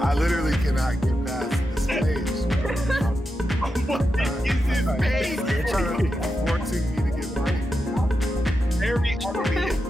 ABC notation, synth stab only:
X:1
M:4/4
L:1/16
Q:"Swing 16ths" 1/4=121
K:Bbm
V:1 name="Synth stab"
[B,DFAc]2 [B,DFAc] z2 [B,DFAc] z2 [B,DFAB]3 [B,DFAc]4 [B,DFAc]- | [B,DFAc]2 [B,DFAc] z2 [B,DFAc] z2 [B,DFAB]3 z [B,DFAB]3 [B,DFAd]- | [B,DFAd]2 [B,DFAc] z2 [B,DFAc] z2 [B,DFAB]3 [B,DFAd]4 [B,DFAc]- | [B,DFAc]2 [B,DFAc] z2 [B,DFAc] z2 [B,DFAB]3 [B,DFAd]4 [B,DFAc]- |
[B,DFAc]2 [B,DFAc] z2 [B,DFAc] z2 [B,DFAB]3 [B,DFAc]4 [B,DFAc] |]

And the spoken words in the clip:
I literally cannot get past this page. what is this page? They're trying to. He's forcing me to give money. Very ugly.